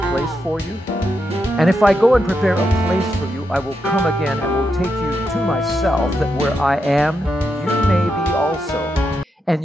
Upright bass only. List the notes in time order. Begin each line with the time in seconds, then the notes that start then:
Already playing: A1
0.17 A#1
0.59 F2
0.87 muted upright bass stroke
1.01 G2
1.44 A#2
1.72 muted upright bass stroke
1.86 C3
2.14 muted upright bass stroke
2.28 G2
2.71 F2
3.13 F#2
3.55 A#1
3.98 A1
4.41 C2
4.84 A#1
5.27 A1
5.69 B1
6.12 C#2
6.54 E2
6.97 D2
7.40 A2
7.83 G2
8.10 muted upright bass stroke
8.26 F2
8.54 muted upright bass stroke
8.68 D#2
9.11 C#2